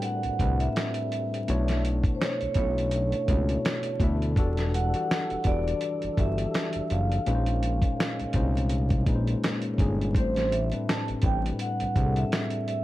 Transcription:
Already playing: A2 G3 A3 C4 D4 F#4 A#4 B4 C5
0.02 F#5, closed hi-hat
0.23 C2, closed hi-hat
0.39 C2 A2 G3 C4 D4 B4, kick, closed hi-hat
0.60 E5, closed hi-hat
0.76 snare, closed hi-hat
0.94 closed hi-hat
1.12 E5, closed hi-hat
1.34 closed hi-hat
1.47 B1 B2 A3 B3 D4 E4 C#5, closed hi-hat
1.68 snare, closed hi-hat
1.85 closed hi-hat
2.04 kick, closed hi-hat
2.15 C5
2.21 C#5, snare, closed hi-hat
2.41 B1, closed hi-hat
2.54 B1 B2 A3 C#4 E4 C#5, kick, closed hi-hat
2.59 E5
2.64 D4
2.78 closed hi-hat
2.91 closed hi-hat
3.12 closed hi-hat
3.28 C#2 B2 A3 D4 E4 F#4, kick, closed hi-hat
3.49 closed hi-hat
3.65 snare, closed hi-hat
3.83 closed hi-hat
4.00 D2 B2 A3 D4 E4 E5, kick, closed hi-hat
4.22 closed hi-hat
4.36 E1 E3 G3 D4 F#4 G4 A4, kick, closed hi-hat
4.57 snare, closed hi-hat
4.74 F#5, closed hi-hat
4.94 E3 D4 F#4 G4 A4, closed hi-hat
5.11 snare, closed hi-hat
5.30 E1, closed hi-hat
5.44 E1 E3 D4 F#4 G4 B4 D5, kick, closed hi-hat
5.68 closed hi-hat
5.81 closed hi-hat
6.02 G1, closed hi-hat
6.17 G1 E3 D4 F#4 G4 A4 E5, kick, closed hi-hat
6.38 closed hi-hat
6.54 snare, closed hi-hat
6.73 F#1, closed hi-hat
6.90 F#1 F5, closed hi-hat
7.12 closed hi-hat
7.26 A#1 A#2 G#3 A#3 C#4 D#4 B4, closed hi-hat
7.35 C5
7.46 closed hi-hat
7.63 closed hi-hat
7.82 kick, closed hi-hat
8.00 snare, closed hi-hat
8.19 C2, closed hi-hat
8.33 C2 A#2 G#3 C#4 D#4 C5, kick, closed hi-hat
8.57 closed hi-hat
8.69 closed hi-hat
8.90 kick, closed hi-hat
9.06 A#1 A#2 G#3 C#4 D#4 B4, kick, closed hi-hat
9.15 C5
9.27 closed hi-hat
9.44 snare, closed hi-hat
9.62 closed hi-hat
9.78 G1 A#2 G#3 C#4 D#4 G#4, kick, closed hi-hat
10.01 closed hi-hat
10.15 A1 A2 G3 A3 C4 D4 C5, kick, closed hi-hat
10.36 snare, closed hi-hat
10.52 E5, closed hi-hat
10.72 A2 G3 C4 D4 B4, closed hi-hat
10.89 A5, snare, closed hi-hat
11.08 A1, closed hi-hat
11.22 A1 A2 G3 C4 D4 G5, kick, closed hi-hat
11.26 B4
11.46 closed hi-hat
11.59 F#5, closed hi-hat
11.80 C2, closed hi-hat
11.95 C2 A2 G3 C4 D4 G#4, kick, closed hi-hat
12.04 A4
12.16 E5, closed hi-hat
12.32 snare, closed hi-hat
12.50 closed hi-hat
12.68 E5, closed hi-hat

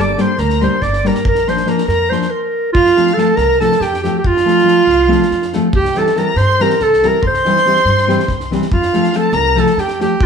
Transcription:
Already playing: G1 G3 A#3
0.00 D4 G4 A#4 D5 D6
0.17 G3 A#3 D4 G4 A#4 C6, snare
0.21 C5
0.38 D2 A#4 A#5, snare
0.50 snare
0.61 G3 A#3 D4 G4 A#4 C5 C6, snare
0.82 G1 D5 D6, kick, snare
0.93 snare
1.04 G3 A#3 D4 G4 A#4 A#5, snare
1.15 snare
1.25 A#1 A#4 A#5, kick
1.35 snare
1.47 F3 A#3 D4 F4 A#4 C5 C6, snare
1.57 snare
1.65 F3 A#3 D4 F4 A#4 A#5, snare
1.78 snare
1.87 F2 A#4 A#5, snare
2.10 F3 A#3 D4 F4 A#4 C5 C6, snare
2.21 snare
2.31 A#4
2.73 F2 F4 F5, kick
2.86 snare
2.96 F3 A3 C4 F4 A4, snare
3.07 snare
3.14 F3 A3 C4 A4
3.18 F4 A4 A5, snare
3.36 C2 A#4 A#5, snare
3.60 F3 A3 C4 F4 A4 A5, snare
3.72 snare
3.80 F2 G4 G5, snare
3.94 snare
4.03 F3 A3 C4 F4 G4 A4 G5, snare
4.17 G4 G5
4.24 F2 F4 F5, kick
4.37 snare
4.45 F3 A3 C4 F4 A4, snare
4.58 snare
4.64 F3 A3 C4 F4 A4, snare
4.87 C2, snare
5.08 F3 A3 C4 F4 A4, snare
5.22 snare
5.31 F2, snare
5.42 snare
5.53 F3 A3 C4 F4 A4, snare
5.73 C2 G4, kick
5.78 G5
5.85 snare
5.94 E3 G3 C4 E4 G4 A4, snare
5.99 A5
6.06 snare
6.16 E3 G3 C4 E4 G4 A#4 A#5, snare
6.36 G2 C5 C6, snare
6.60 E3 G3 C4 E4 G4 A#4 A#5, snare
6.70 snare
6.80 C2 A4 A5, snare
6.93 snare
7.02 E3 G3 C4 E4 G4 A#5, snare
7.08 A#4
7.23 C2 C6, kick
7.27 C5
7.34 snare
7.45 E3 G3 C4 E4 G4, snare
7.56 snare
7.65 E3 G3 C4 E4 G4, snare
7.76 snare
7.85 G2, snare
7.97 snare
8.07 E3 G3 C4 E4 G4, snare
8.19 snare
8.28 C2, kick, snare
8.40 snare
8.51 E3 G3 C4 E4 G4, snare
8.62 snare
8.71 F2 F4 F5, kick
8.82 snare
8.93 F3 A3 C4 F4 A4, snare
9.03 snare
9.12 F3 A3 C4 F4 A4 A5, snare
9.17 A4
9.32 C2 A#4 A#5, snare
9.55 F3 A3 C4 F4 A4 A5, snare
9.60 A4
9.66 snare
9.77 F2 G4 G5, snare
9.88 snare
9.99 F3 A3 C4 F4 G4 A4, snare
10.04 G5
10.20 F2, kick

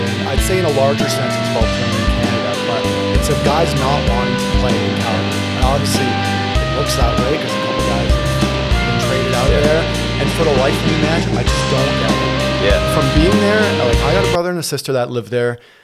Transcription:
Already playing: G2 G3
0.05 G3 C4 D#4 G4, closed hi-hat
0.36 A2 A3 D4 F#4, kick, closed hi-hat
0.68 closed hi-hat
0.99 A#2 A#3 E5, snare, closed hi-hat
1.28 A3 D4 F#4, closed hi-hat
1.46 closed hi-hat
1.60 G2 G3 B3 D4 G4 D5, kick, crash
1.92 D5, closed hi-hat
2.07 G2, kick
2.23 snare, closed hi-hat
2.52 G3 B3 D4 B4, closed hi-hat
2.84 G2, closed hi-hat
3.15 D2 D5, kick, closed hi-hat
3.30 closed hi-hat
3.45 G3 B3 D4, snare, closed hi-hat
3.76 G3 B3 D4 G4 C5, closed hi-hat
4.06 G3 B3 D4 G4 B4, kick, closed hi-hat
4.38 closed hi-hat
4.54 G2, kick
4.69 snare, closed hi-hat
4.99 G3 B3 D4, closed hi-hat
5.32 closed hi-hat
5.62 G2, kick, closed hi-hat
5.92 G3 B3 D4 G5, snare, closed hi-hat
6.22 G3 B3 D4 G4, closed hi-hat
6.54 C2 G3 C4 D#4 G4 D#5, kick, closed hi-hat
6.85 D#5, closed hi-hat
7.01 C2, kick
7.17 snare, closed hi-hat
7.26 D5
7.46 G3 C4 D#4 C5, closed hi-hat
7.79 C2, closed hi-hat
8.09 C2 D5, kick, closed hi-hat
8.26 closed hi-hat
8.39 G3 C4 D#4, snare, closed hi-hat
8.69 A#1 F3 A#3 D4 F5, kick, closed hi-hat
9.02 D5, closed hi-hat
9.33 closed hi-hat
9.48 A#1, kick
9.62 F3 A#3 D4, snare, closed hi-hat
9.94 closed hi-hat
10.26 snare
10.41 snare
10.54 A#1 F3 A#3 D4, snare
10.72 snare
10.85 F3 A#3 D4, snare
11.02 snare
11.17 snare
11.32 snare
11.47 C2 G3 C4 D#4 C5 G5 D6, kick, crash
11.76 G3 C4 D#4 D5, closed hi-hat
12.07 G3 C4 D#4 C5, snare, closed hi-hat
12.37 G3 C4 D5, closed hi-hat
12.41 D#4
12.67 C2 G3 C4 D#5, kick, closed hi-hat
12.72 D#4
12.87 snare
13.01 G3 C4 D#4, closed hi-hat
13.17 G2, kick
13.28 G3 C5, closed hi-hat
13.33 C4 D#4, snare
13.60 G3 C4 D#4 A#4, closed hi-hat
13.92 A#1 F3 A#3 D4 A#4 F5, kick, closed hi-hat
14.23 F3 A#3 D4, closed hi-hat

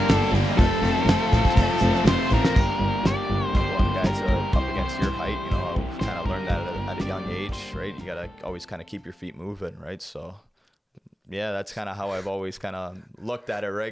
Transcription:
Already playing: D4 G4 A#4
0.08 G1 G2 D3 G3 A#3 D4 A4, snare, open hi-hat, shaker
0.12 G4
0.22 shaker
0.32 G1 G2 D3 G3 A#3 D4, open hi-hat, shaker
0.47 shaker
0.57 F1 F2 C3 F3 A3 C4 F4 A4, kick, open hi-hat, shaker
0.72 shaker
0.81 F1 F2 C3 A3 C4 F4, open hi-hat, shaker
0.85 F3
0.97 shaker
1.06 F1 F2 C3 F3 A3 C4, snare, open hi-hat, shaker
1.10 F4
1.22 shaker
1.32 A1 F2 C3 F3 A3 C4 F4, kick, open hi-hat, shaker
1.45 kick, shaker
1.56 F1 F2 C3 F3 A3 C4, kick, open hi-hat, shaker
1.69 shaker
1.80 F1 F2 C3 F3 A3 C4 F4, open hi-hat, shaker
1.94 snare, shaker
2.05 F1 F2 C3 F3 A3 C4 C5, snare, open hi-hat, shaker
2.09 F4
2.18 shaker
2.30 A1 F2 C3 F3 A3 C4, kick, shaker
2.34 A#4
2.43 snare, shaker
2.55 G1 G3 A#3 D4 G4, kick, crash
2.79 G1 D4 G4
2.83 A#3
3.04 G1 G3 A#3 D4 G4 D5, snare, open hi-hat
3.30 G1
3.53 G1 G3 A#3 D4 G4 C5, kick, open hi-hat
3.79 G1 A#3 D4 G4, kick
4.02 G1 G3 A#3 D4 G4, snare, open hi-hat
4.06 A#4
4.27 G1 A#3 D4 G4, kick
4.52 C2 C3 E3 G3 E4 G4 C5, kick, open hi-hat
4.76 C2 G3 E4 G4 C5
5.00 C2 E3 G3 E4 G4, snare, open hi-hat
5.25 C2
5.49 G1 C3 E3 G3 E4 G4, kick, open hi-hat
5.75 C2 G3 E4 G4, kick
6.00 A1 E3 G3 E4 G4 C5, snare, open hi-hat
6.25 G1 G2 D3 G3 A#3 D4 G4 A#4, kick
6.49 G1 G2 D3 G3 A#3 D4, kick, open hi-hat
6.54 G4
6.74 G1 G3 A#3 D4 G4
6.98 G1 G3 A#3 D4 G4 D5, snare, open hi-hat
7.26 G1
7.48 G1 G2 D3 G3 A#3 D4, kick, open hi-hat
7.52 G4 C5
7.73 G1 G3 A#3 D4 G4, kick
7.97 G1 G3 A#3 D4, snare, open hi-hat
8.01 G4 A#4
8.21 E1 G3 A#3 D4 G4 A4, kick
8.46 F1 F2 C3 F3 A3 C4 F4, kick, open hi-hat
8.71 F1 F3 A3 C4 F4
8.95 F1 F3 A3 C4, snare, open hi-hat
8.99 F4
9.22 F1
9.45 C2 F2 C3 F3 A3 C4 F4, kick, open hi-hat
9.70 F1 F3 A3 C4 F4, kick
9.94 F2 F3 A3 C4 F4, snare, open hi-hat
10.19 A#1 F3 A3 C4 F4, kick

